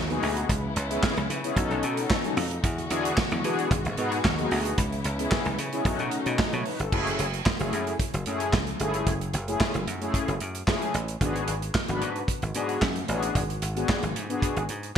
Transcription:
Already playing: D#2 B2 G#3 F#4
0.10 B3 D#4 F#4 G#4, closed hi-hat
0.23 D2, open hi-hat
0.37 closed hi-hat
0.49 C#2 C#3 B3 E4, kick, closed hi-hat
0.76 C#2, closed hi-hat
0.90 B3 C#4 E4 G#4, closed hi-hat
1.03 kick, snare, clap
1.17 C#2, closed hi-hat
1.30 C#3, closed hi-hat
1.44 B3 C#4 E4 G#4, closed hi-hat
1.56 B1 B2 A3 C#4 D#4 F#4 A4, kick, closed hi-hat
1.71 B1, closed hi-hat
1.83 B2, closed hi-hat
1.97 closed hi-hat
2.10 kick, snare, clap
2.24 closed hi-hat
2.37 F2, open hi-hat
2.51 closed hi-hat
2.63 E2 D3 G#3 F#4, kick, closed hi-hat
2.78 F#4 G#4, closed hi-hat
2.90 E2 B3 D4 F#4 G#4, closed hi-hat
3.05 closed hi-hat
3.17 kick, snare, clap
3.31 E2, closed hi-hat
3.44 E3 B3 D4 F#4 G#4, closed hi-hat
3.59 closed hi-hat
3.71 G#1 B2 F#4, kick, closed hi-hat
3.85 G#1, closed hi-hat
3.97 G#2 B3 D#4 F#4 G#4, closed hi-hat
4.12 closed hi-hat
4.24 D#2, kick, snare, clap
4.38 B3 D#4 F#4 G#4, closed hi-hat
4.51 D2, open hi-hat
4.65 closed hi-hat
4.78 C#2 C#3 B3 E4, kick, closed hi-hat
4.92 closed hi-hat
5.04 C#2, closed hi-hat
5.19 B3 C#4 E4 G#4, closed hi-hat
5.31 kick, snare, clap
5.45 C#2, closed hi-hat
5.59 C#3, closed hi-hat
5.72 B3 C#4 E4 G#4, closed hi-hat
5.85 B1 B2 A3 C#4 D#4 F#4, kick, closed hi-hat
5.99 B2, closed hi-hat
6.11 closed hi-hat
6.26 B2, closed hi-hat
6.39 F#4 D#5, kick, snare, clap
6.53 B2 C#5, closed hi-hat
6.65 D#4 B4, open hi-hat
6.80 G1 C#4 A4, closed hi-hat
6.92 F#1 A3 C#4 E4 G#4, kick, crash
7.07 closed hi-hat
7.19 F#1, closed hi-hat
7.34 closed hi-hat
7.46 kick, snare, clap
7.59 F#1 A3 C#4 E4 G#4, closed hi-hat
7.73 F#2, closed hi-hat
7.87 closed hi-hat
7.99 kick, closed hi-hat
8.14 F#1, closed hi-hat
8.26 F#2 A3 C#4 E4 G#4, closed hi-hat
8.40 closed hi-hat
8.53 C#2, kick, snare, clap
8.67 closed hi-hat
8.80 G1 A3 C#4 E4 G#4, closed hi-hat
8.94 closed hi-hat
9.07 F#1, kick, closed hi-hat
9.21 closed hi-hat
9.34 F#1, closed hi-hat
9.48 A3 C#4 E4 G#4, closed hi-hat
9.60 kick, snare, clap
9.74 F#1, closed hi-hat
9.87 F#2, closed hi-hat
10.01 A3 C#4 E4 G#4, closed hi-hat
10.14 kick, closed hi-hat
10.28 F#1, closed hi-hat
10.40 F#2, closed hi-hat
10.55 closed hi-hat
10.67 A3 C#4 E4 G#4, kick, snare, clap
10.82 closed hi-hat
10.94 A1, closed hi-hat
11.08 closed hi-hat
11.21 G#1 B3 D4 F#4 G#4, kick, closed hi-hat
11.36 closed hi-hat
11.48 G#1, closed hi-hat
11.62 closed hi-hat
11.74 kick, snare, clap
11.88 G#1 B3 D4 F#4 B4, closed hi-hat
12.01 G#2, closed hi-hat
12.16 closed hi-hat
12.28 kick, closed hi-hat
12.42 G#1, closed hi-hat
12.55 G#2 B3 D4 F#4 G#4, closed hi-hat
12.69 closed hi-hat
12.82 F#2, kick, snare, clap
12.96 closed hi-hat
13.08 A1 B3 D4 F#4 G#4, closed hi-hat
13.23 closed hi-hat
13.35 G#1, kick, closed hi-hat
13.50 closed hi-hat
13.62 G#1, closed hi-hat
13.76 B3 D4 F#4 G#4, closed hi-hat
13.89 kick, snare, clap
14.03 G#1, closed hi-hat
14.16 G#2, closed hi-hat
14.29 B3 D4 F#4 G#4, closed hi-hat
14.42 kick, closed hi-hat
14.57 G#1, closed hi-hat
14.69 G#2, closed hi-hat
14.83 closed hi-hat

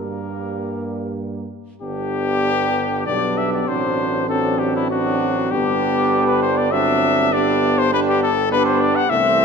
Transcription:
Already playing: G2 G3 A#3 A#4
1.82 G1 G3 B3 D4 G4
3.06 B1 G3 B3 D4 D5
3.37 E5
3.53 D5
3.68 A1 F#3 C4 D4 C5
4.29 F#3 C4 D4 A4
4.59 G4
4.76 E4
4.90 F#3 C4 D4 F#4
5.51 G1 G3 B3 D4 G4
6.27 B4
6.42 C5
6.58 D5
6.71 F#3 C4 D4 E5
7.32 G3 B3 D4 D5
7.78 C5
7.92 G3 B3 D4 B4
8.09 G4
8.23 A4
8.51 G3 B3 D4 B4
8.65 C5
8.81 D5
8.96 F#5
9.09 C2 E3 A3 C4 E5

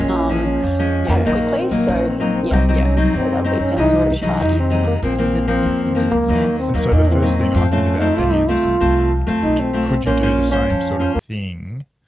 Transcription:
Already playing: G#3 C#4 F4
0.00 A#1 A#2 C#4
0.29 F3 G#3 C#4
0.45 C#4
0.62 F2
0.79 F3 G#3 C#4
1.08 F2 A#3
1.25 A#1 D#3 F#3 A#3 D#4
1.57 C4
1.71 A#1 F#3 A#3 D#4
1.88 A#1 D#3 C#4
2.06 C4
2.20 F#3 A#3 D#4
2.34 C4
2.51 C2 C3 F#3 C4 D#4
2.68 F#3 C4 D#4
2.83 C#4
2.97 F#3 C4 D#4
3.14 F#2 C3 C4
3.44 F#3 C4 D#4
3.60 F#2 C#4
3.77 C2 C3 F#3 G#3 D#4
4.22 C2 F#3 G#3 D#4
4.40 F2 C3 D#4
4.59 C4
4.70 F#3 G#3 D#4
4.88 A#3
5.02 A#1 A#2 F3 A#3 C4
5.18 F3 A#3 C4
5.48 F3 A#3 C4
5.65 F2
5.84 C4
5.95 F3 A#3 C4
6.11 C#2 A#3
6.29 D#2 D#3 F#3 A#3 D#4
6.60 C4
6.74 D#2 F#3 A#3 D#4
6.91 E2 A#2 D#4
7.10 C4
7.22 F#3 A#3 D#4
7.39 C4
7.54 F2 F3 A3 C4 F4
7.72 A3 C4 C#4 F4
8.00 A3 C4 D#4 F4
8.18 C2 C3 F4
8.33 D#4
8.48 A3 C4 F4
8.63 C2
8.80 C2 F3 A3 C4 F4
9.27 F2 A3 C4 F4
9.43 B1 D#4
9.60 C4
9.73 A3 C4 F4
9.88 C4
10.06 A#1 A#3 C#4 F4 C5
10.22 C#4 F4 C5
10.51 C#4 F4 C5
10.69 F2 F3
10.99 C#4 F4 C5
11.15 F2 A#3

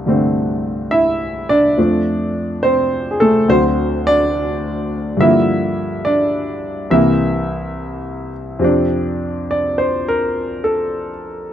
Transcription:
Already playing: C2 G2 E3 A3 A#3 D4 A4 A5
0.06 G2 D3 G3 A3 C4
0.91 E4 E5
1.49 D4 D5
1.78 F2 F3 A3 D4
2.63 C4 C5
3.11 G#4
3.20 A3 A4
3.48 D2 D3 F#3 C4 C5
4.07 D4 D5
5.17 G2 D3 F3 E5
5.22 A#3 E4
6.05 D4 D5
6.91 C2 C3 E3 A#3 E4 E5
8.59 F2 C3 C4
8.64 D4
9.51 D5
9.78 C5
10.08 A#4
10.64 A4

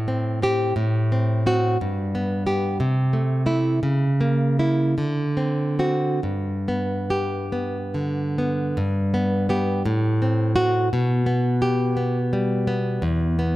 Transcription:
Already playing: A2
0.08 C4
0.42 C4 G4
0.76 A2
1.12 C4
1.46 C4 F#4
1.81 G2
2.15 B3
2.46 B3 G4
2.80 C3
3.13 A3
3.46 A3 E4
3.83 C#3
4.21 A#3
4.59 A#3 E4
4.98 D3
5.37 C4
5.79 C4 F#4
6.23 G2
6.68 B3
7.10 G4
7.52 B3
7.94 D3
8.38 B3
8.77 G2
9.14 B3
9.49 B3 G4
9.86 A2
10.22 C4
10.56 C4 F#4
10.93 B2
11.26 B3
11.62 G4
11.97 B3
12.33 G3
12.67 B3
13.02 E2
13.39 B3

